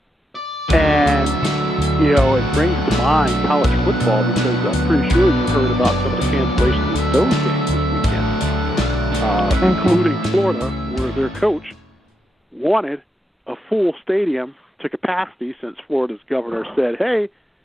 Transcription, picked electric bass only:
0.71 D2
1.06 D2
1.43 D3
1.79 D2
2.17 A1
2.53 D2
2.90 B1
3.65 B1
4.01 B2
4.36 B2
4.74 D2
5.11 B1
5.48 A1
5.84 F#1
6.22 C#2
6.58 D2
6.95 D2
7.33 D3
7.69 D2
8.04 A1
8.42 D2
8.78 B1
9.51 A1
9.87 A2
10.25 A2
10.61 C#2
10.98 A1
11.33 G1
11.72 E1
12.08 A2

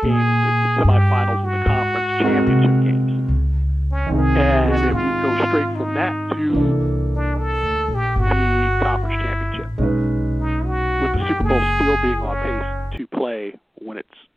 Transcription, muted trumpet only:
Already playing: A4
0.10 G#4
0.91 G4
1.45 F#4
3.91 C#4
4.13 G#4
4.68 F#4
4.93 F4
5.75 D#4
7.15 D4
7.38 A4
7.95 G4
8.19 F#4
9.03 E4
10.40 D#4
10.66 F#4
11.20 G4
11.44 G#4
12.25 C#4

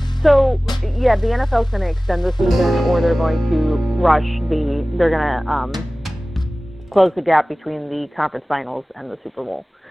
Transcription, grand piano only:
Already playing: G#3 A#3 C4 C#4 F4
2.39 A#2
2.46 A#3
2.52 C4
2.58 C#4
2.64 G#4

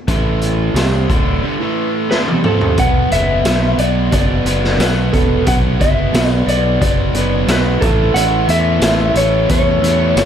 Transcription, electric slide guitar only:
2.11 B4
2.46 A4
2.79 F#5
3.12 E5
3.80 D5
4.13 D5
4.81 B4
5.13 A4
5.48 F#5
5.81 E5
6.28 D5
6.50 D5
6.82 D5
7.51 B4
7.81 A4
8.14 F#5
8.50 E5
9.17 C#5
9.51 C#5
10.18 C#5

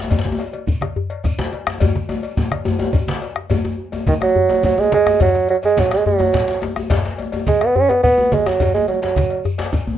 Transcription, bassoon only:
4.08 D#3
4.23 F#3
4.65 F#3
4.79 G#3
4.94 G#3
5.22 F#3
5.50 F#3
5.65 G#3
5.79 F#3
5.93 G#3
6.06 F#3
7.48 G#3
7.62 B3
7.76 C#4
7.89 B3
8.03 B3
8.33 G#3
8.47 F#3
8.74 G#3
8.88 F#3
9.03 F#3

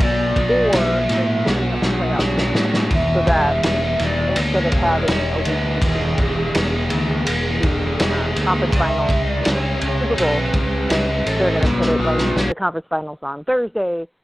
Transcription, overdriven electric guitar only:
0.00 B2
0.36 F#3
0.72 B3
1.09 B2
1.45 B3
1.82 F#3
2.19 D4
2.54 B3
2.90 E3
3.26 G#3
3.63 B3
4.00 E3
4.37 B3
4.72 G#3
5.09 E4
5.45 B3
5.82 E3
6.19 G#3
6.55 B3
6.89 E3
7.26 B3
7.62 G#3
7.99 E4
8.35 B3
8.70 C#3
9.06 G#3
9.43 C#4
9.79 C#3
10.15 C#4
10.53 G#3
10.90 E4
11.27 C#4
11.63 B2
11.99 F#3
12.36 B3

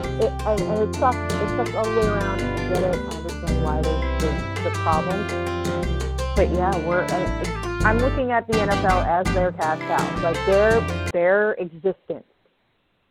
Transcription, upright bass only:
0.03 C2
0.57 F2
1.47 A1
2.02 G1
2.93 D2
3.48 C2
4.38 G2
4.92 F2
5.83 C2
6.36 D2
7.26 A1
7.80 G1
8.53 G1
8.71 G1
8.89 G1
9.25 G1
10.16 C2
10.70 F2

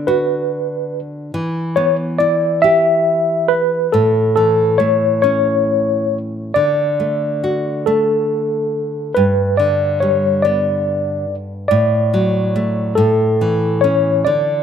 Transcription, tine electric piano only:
0.07 B4
1.76 C#5
2.19 D5
2.62 E5
3.48 B4
3.92 A4
4.36 A4
4.78 C#5
5.22 C#5
6.54 D5
7.86 A4
9.15 B4
9.57 D5
10.00 C#5
10.43 D5
11.68 D5
12.95 A4
13.81 C#5
14.25 D5

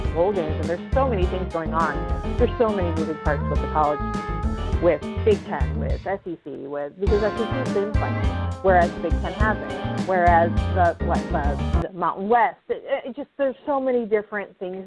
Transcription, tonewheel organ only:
0.04 G3 A3 C4 D4
0.92 G3 A3 C4 D#4
0.98 F4
1.65 F3 A3 C4 D#4
7.07 G#3 C4 D4 F4
7.14 G4
7.94 G#3 C4 D4 G4
8.67 G#3 C4 D4 G4
9.40 G#3 C4 D4 G4
10.27 G#3 C4 C#4 G4
10.34 D4
11.00 G#3 C4 D4 A#4
11.73 F3 A#3 C#4 F4

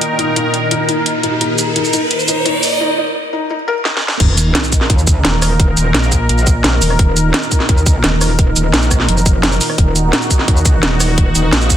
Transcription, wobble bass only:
4.20 D#1
4.90 D#2
5.25 D#1
5.77 D#1
5.94 A#1
6.29 A#1
6.64 A#1
6.82 D#1
6.99 D#1
7.69 D#2
8.04 D#1
8.56 D#1
8.74 A#1
9.08 F1
9.78 D#1
10.48 D#2
10.83 D#1
11.35 D#1
11.53 A#1

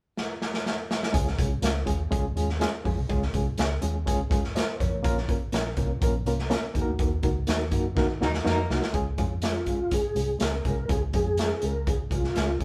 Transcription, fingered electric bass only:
1.14 C#2
1.39 C2
1.62 C#2
1.87 D#2
2.12 C#2
2.36 D#2
2.85 F2
2.98 C2
3.09 C#2
3.34 C2
3.58 C#2
3.83 D#2
4.07 C#2
4.31 D#2
4.80 F2
4.92 A1
5.04 A#1
5.29 G#1
5.53 A#1
5.77 C2
6.02 A#1
6.26 C2
6.75 D#2
6.87 D2
6.99 D#2
7.23 C#2
7.48 D#2
7.72 F#2
7.97 D#3
8.21 D#2
8.46 F2
8.70 C2
8.94 C#2
9.18 F2
9.67 C#2
10.16 C2
10.41 C#2
10.65 C2
10.89 C#2
11.14 F2
11.63 C#2
12.11 C2
12.36 C#2
12.60 A1

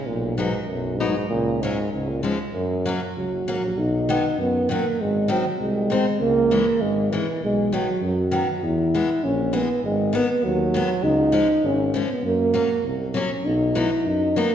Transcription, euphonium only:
0.06 A#2
0.37 G#2
0.63 G#2
0.67 F#2
0.97 G#2
1.29 A#2
1.62 G#2
1.91 G#2
2.09 A#2
2.24 G#2
2.53 F#2
3.18 F#3
3.78 D#4
4.41 B3
4.72 A#3
5.01 G#3
5.31 F#3
5.61 G#3
6.20 A#3
6.81 G#3
7.11 E3
7.44 G#3
7.74 F#3
8.05 F#3
8.57 F#4
8.64 E4
9.24 C#4
9.55 B3
9.85 G#3
10.14 B3
10.29 B3
10.44 F#3
11.03 D#4
11.66 C#4
12.12 B3
12.25 A#3
13.15 C#4
13.46 D#4
13.77 E4
14.07 D#4
14.38 A#3

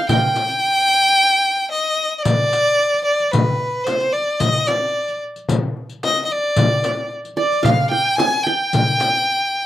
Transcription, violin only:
0.09 G5
1.71 D#5
2.18 D#5
2.23 D5
3.04 D5
3.32 B4
3.84 C5
4.12 D5
4.40 D#5
4.67 D5
6.04 D#5
6.25 D#5
6.31 D5
7.38 D5
7.64 F5
7.91 G5
8.16 G#5
8.43 G5

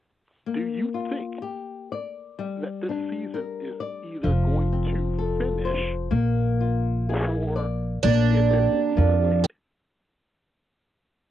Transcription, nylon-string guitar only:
0.46 A#3
0.94 F4
1.42 G4
1.92 D5
2.39 G3
2.89 D4
3.34 A#4
3.80 D5
4.24 F3
4.72 C4
5.19 A4
5.65 C5
6.11 A#3
6.61 F4
7.09 G#4
7.56 D5
8.04 A#3
8.51 G4 A#4 D5
8.97 F3
9.43 G4 A#4 D5

